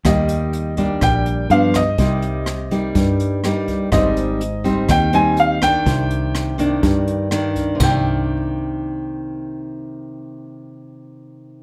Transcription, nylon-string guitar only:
\new Staff \with { instrumentName = "Nylon-string guitar" } { \time 4/4 \key c \minor \tempo 4 = 124 << { <g bes>4. <g bes d'>4. <f b d'>8 r8 | <g bes ees'>4 r8 <g bes ees'>4. <g bes ees'>4 | <g c' ees'>4 r8 <g c' ees'>4 <g c' ees'>4 <ees bes d'>8~ | <ees bes d'>4. <ees bes d'>4. <ees bes d'>4 |
<c ees bes d'>1~ | <c ees bes d'>1 | } \\ { ees2 bes,4 r4 | c2 g,2 | aes,2 ees2 | c2 g,2 |
r1 | r1 | } >> }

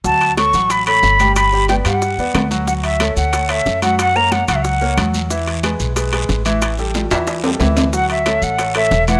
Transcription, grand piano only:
\new Staff \with { instrumentName = "Grand piano" } { \time 4/4 \key d \major \tempo 4 = 183 <fis fis' fis''>4 <a a' cis''>8 <fis fis' fis''>4 <a a' cis''>4 <g g' g''>8~ | <g g' g''>8 <g g' g''>8 <b b' d''>8 <g g' fis''>4 <b b' d''>4 <fis fis' fis''>8 | <fis fis' fis''>4 <a a' cis''>4 <a a' cis''>8 <a a' cis''>4 <fis fis' fis''>8~ | <fis fis' fis''>8 <ais ais' cis''>4 <fis fis' fis''>4 <ais ais' cis''>8 <fis fis' fis''>4 |
<e e' e''>4 <gis gis' b'>4 <gis gis' b'>8 <gis gis' b'>4 <e e' e''>8~ | <e e' e''>8 <g g' a'>4 <e e' e''>4 <g g' a'>8 <e e' e''>4 | <fis fis' fis''>4 <a a' cis''>4 <a a' cis''>8 <a a' cis''>4 <e e' e''>8 | }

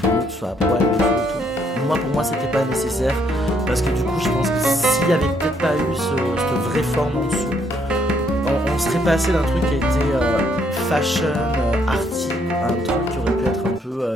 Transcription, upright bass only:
\new Staff \with { instrumentName = "Upright bass" } { \clef bass \time 4/4 \key c \mixolydian \tempo 4 = 156 f,8 r4 f,8 f,8 f,8 r4 | r4. a,4. c,4~ | c,4. b,,4 b,,8 bes,,4~ | bes,,4. f,4. ges,4~ |
ges,4. b,,4 b,,8 cis,4~ | cis,4. des,4. c,4~ | c,4. c,4 e,8 f,4~ | f,4. c,4. f,4~ |
f,4. c,4 e,8 f,4 | }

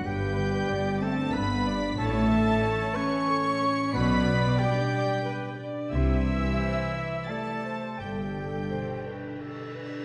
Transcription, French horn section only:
\new Staff \with { instrumentName = "French horn section" } { \time 3/4 \key g \major \tempo 4 = 92 g4. a8 b4 | a4. cis'4. | b4 g4. r8 | e2 a4 |
g2 r4 | }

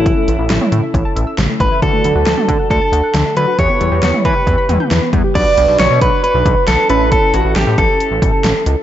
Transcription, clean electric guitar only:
\new Staff \with { instrumentName = "Clean electric guitar" } { \time 4/4 \key a \mixolydian \tempo 4 = 136 e'2.~ e'8 b'8 | a'2 a'4. b'8 | cis''4. b'2 r8 | d''4 cis''8 b'8 b'4 a'8 b'8 |
a'8 fis'8 g'8 a'2 r8 | }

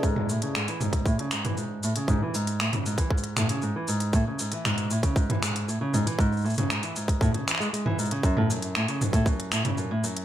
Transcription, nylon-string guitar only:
\new Staff \with { instrumentName = "Nylon-string guitar" } { \clef bass \time 4/4 \key fis \minor \tempo 4 = 117 gis,8 a,16 cis16 gis,16 e16 gis,8 a,16 cis16 gis,16 e16 gis,8 a,16 cis16 | gis,16 e16 gis,8 a,16 cis16 gis,16 e16 gis,8 a,16 cis16 gis,16 e16 gis,8 | a,16 cis16 gis,16 e16 gis,8 a,16 cis16 gis,16 e16 gis,8 a,16 cis16 gis,16 e16 | gis,8 a,16 cis16 gis,16 e16 gis,8 a,16 cis16 e16 gis16 gis16 e16 gis,16 cis16 |
fis,16 a,16 fis,8 a,16 cis16 fis,16 a,16 fis,8 a,16 cis16 fis,16 a,16 fis,8 | }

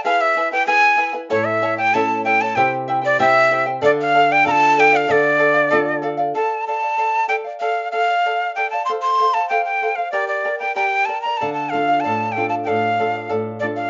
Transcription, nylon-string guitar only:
\new Staff \with { instrumentName = "Nylon-string guitar" } { \time 2/4 \key d \minor \tempo 4 = 95 r2 | a,4 <cis' e' a'>4 | c4 <c' e' g'>4 | d4 <d' f' a'>4 |
d4 <d' f' a'>4 | r2 | r2 | r2 |
r2 | d8 <d' f' a'>8 a,8 <d' f' a'>8 | a,8 <d' f' a'>8 a,8 <d' f' a'>8 | }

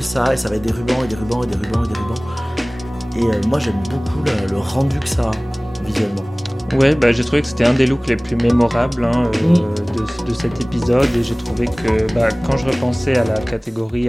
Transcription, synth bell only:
\new Staff \with { instrumentName = "Synth bell" } { \time 4/4 \key b \phrygian \tempo 4 = 142 r1 | d'''8 c'''4 b''2 b''8~ | b''2~ b''8 r4. | r1 |
r1 | d'''8 c'''4 b''2 d'''8~ | d'''2~ d'''8 r4. | r1 | }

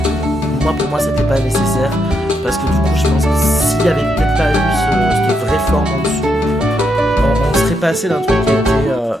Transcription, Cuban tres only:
\new Staff \with { instrumentName = "Cuban tres" } { \time 4/4 \key d \major \tempo 4 = 160 fis'8 a'4 fis'4 d''4 g'8 | cis'4 e'8 g'4 cis'4 fis'8~ | fis'8 a'4 fis'4 d''4 g'8 | cis'4 e'8 g'4 cis'4 fis'8~ |
fis'8 a'4 fis'4 d''4 g'8 | <e' g' a'>8 r4. <e' g' a'>8 <e' g' a'>8 <e' g' a'>8 r8 | }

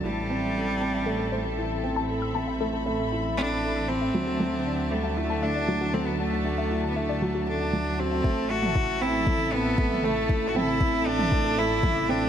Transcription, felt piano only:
\new Staff \with { instrumentName = "Felt piano" } { \time 4/4 \key a \dorian \tempo 4 = 117 e'8 c'8 a'8 c'8 a8 a8 e'8 c'8 | a'8 c'8 a8 a8 e'8 c'8 a'8 c'8 | fis8 fis8 d'8 a8 e'8 a8 fis8 fis8 | d'8 a8 e'8 a8 fis8 a'8 fis8 fis'8 |
a8 a8 e'8 c'8 a'8 c'8 a8 a8 | e'8 c'8 a'8 c'8 a8 a8 e'8 c'8 | }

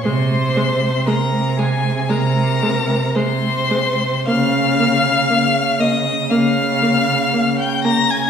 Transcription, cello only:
\new Staff \with { instrumentName = "Cello" } { \clef bass \time 4/4 \key aes \major \tempo 4 = 58 c4 c4 c4 c4 | des4 des4 des4 des4 | }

